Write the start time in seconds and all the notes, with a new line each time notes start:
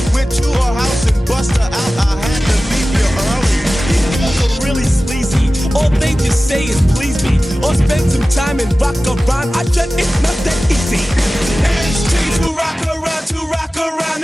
Already playing: C3 F3 C4 F4 A#4
0.07 A#4, kick, closed hi-hat, low woodblock
0.19 A#1 C#5, closed hi-hat
0.30 A#1 A#4, open hi-hat
0.43 A#1 A#4, closed hi-hat
0.55 C#5, kick, clap, closed hi-hat
0.67 A#1 A#4, closed hi-hat
0.79 A#1 A#4, open hi-hat, percussion blips
0.91 A#1 C#5, closed hi-hat, low woodblock
1.03 A#4, kick, closed hi-hat
1.15 A#1 A#4, closed hi-hat
1.27 A#1 C#5, open hi-hat
1.39 A#1 A#4, closed hi-hat, percussion blips
1.51 A#4, kick, clap, closed hi-hat
1.63 A#2 C#5, closed hi-hat
1.75 A#2 A#4, open hi-hat, low woodblock
1.87 A#2 A#4, closed hi-hat, percussion blips
1.98 D#3 F3 D#4 G#4 C5, kick, closed hi-hat
2.11 F1 A#4, closed hi-hat
2.23 F1 A#4, open hi-hat
2.35 F1 C5, closed hi-hat
2.47 A#4, kick, clap, closed hi-hat
2.59 F1 A#4, closed hi-hat, low woodblock
2.71 F1 C3 C4 C5, open hi-hat, percussion blips
2.83 F1 A#4, closed hi-hat
2.95 A#4, kick, closed hi-hat
3.07 F2 C5, closed hi-hat
3.19 F1 A#4, open hi-hat
3.31 F1 A#4, closed hi-hat, percussion blips
3.43 C3 C4 C5, kick, clap, closed hi-hat, low woodblock
3.55 F1 A#4, closed hi-hat
3.67 F1 A#4, open hi-hat, percussion blips
3.79 F1 C5, closed hi-hat
3.91 A#4, kick, closed hi-hat
4.03 F1 A#4, closed hi-hat
4.15 F1 C5, open hi-hat
4.27 F1 A#4, closed hi-hat, low woodblock
4.39 A#4, kick, clap, closed hi-hat
4.51 F1 C5, closed hi-hat
4.63 F1 A#4, open hi-hat, percussion blips
4.75 F1 A#4, closed hi-hat
4.87 C5, kick, closed hi-hat
4.99 F1 A#4, closed hi-hat
5.11 F1 C6, open hi-hat, low woodblock
5.23 F1 A#4, closed hi-hat, percussion blips
5.35 A#5, kick, clap, closed hi-hat
5.47 G#1 A#4, closed hi-hat
5.59 G#1 A#5, open hi-hat
5.71 G#1 G#4, closed hi-hat, percussion blips
5.82 C3 C4 A#4, kick, closed hi-hat
5.95 A#1 A#4, closed hi-hat
6.06 A#1 C5, open hi-hat, low woodblock
6.19 A#1 A#4, closed hi-hat
6.31 A#4, kick, clap, closed hi-hat
6.43 A#1 C5, closed hi-hat
6.54 A#1 D#3 D#4 A#4, open hi-hat, percussion blips
6.67 A#1 A#4, closed hi-hat
6.79 kick, closed hi-hat
6.91 A#2 A#4, closed hi-hat, low woodblock
7.03 A#1 A#4, open hi-hat
7.15 A#1 C5, closed hi-hat, percussion blips
7.27 F3 F4 A#4, kick, clap, closed hi-hat
7.39 A#1 A#4, closed hi-hat
7.50 A#1 C5, open hi-hat, percussion blips
7.63 A#1 A#4, closed hi-hat
7.75 A#4, kick, closed hi-hat, low woodblock
7.87 A#1 C5, closed hi-hat
7.99 A#1 A#4, open hi-hat
8.11 A#1 A#4, closed hi-hat
8.23 C5, kick, clap, closed hi-hat
8.35 A#1 A#4, closed hi-hat
8.47 A#1 A#4, open hi-hat, percussion blips
8.59 A#1 C5, closed hi-hat, low woodblock
8.71 A#4, kick, closed hi-hat
8.83 A#1 A#4, closed hi-hat
8.95 A#1 C5, open hi-hat
9.07 A#1 A#4, closed hi-hat, percussion blips
9.19 A#4, kick, clap, closed hi-hat
9.31 A#2 C5, closed hi-hat
9.42 A#2 A#4, open hi-hat, low woodblock
9.55 A#2 A#4, closed hi-hat, percussion blips
9.66 F3 C4 F4 G#4 C5, kick, closed hi-hat
9.79 F1 A#4, closed hi-hat
9.90 F1 A#4, open hi-hat
10.03 F1 C5, closed hi-hat
10.15 A#4, kick, clap, closed hi-hat
10.27 F1 A#4, closed hi-hat, low woodblock
10.39 F1 F3 F4 C5, open hi-hat, percussion blips
10.51 F1 A#4, closed hi-hat
10.63 A#4, kick, closed hi-hat
10.75 F2 C5, closed hi-hat
10.86 F1 A#4, open hi-hat
10.99 F1 A#4, closed hi-hat, percussion blips
11.11 G#3 G#4 C5, kick, clap, closed hi-hat, low woodblock
11.23 F1 A#4, closed hi-hat
11.35 F1 A#4, open hi-hat, percussion blips
11.47 F1 C5, closed hi-hat
11.59 A#4, kick, closed hi-hat
11.71 F1 A#4, closed hi-hat
11.83 F1 C5, open hi-hat
11.95 F1 A#4, closed hi-hat, low woodblock
12.07 A#4, kick, clap, closed hi-hat
12.19 F1 C5, closed hi-hat
12.31 F1 A#4, open hi-hat, percussion blips
12.43 F1 A#4, closed hi-hat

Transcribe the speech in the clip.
Went to her house and bust her out. I had to leave you early. These girls are really sleazy. All they just say is please me. Or spend some time and rock a rhyme. I said it's not that easy. It's tricky to rock around, to rock around.